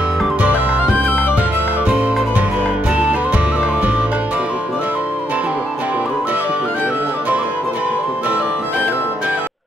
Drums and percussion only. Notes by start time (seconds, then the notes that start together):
0.20 bodhran
0.40 bodhran
0.69 bodhran
0.88 bodhran
1.18 bodhran
1.38 bodhran
1.68 bodhran
1.87 bodhran
2.16 bodhran
2.36 bodhran
2.66 bodhran
2.85 bodhran
3.14 bodhran
3.34 bodhran
3.63 bodhran
3.83 bodhran
4.13 bodhran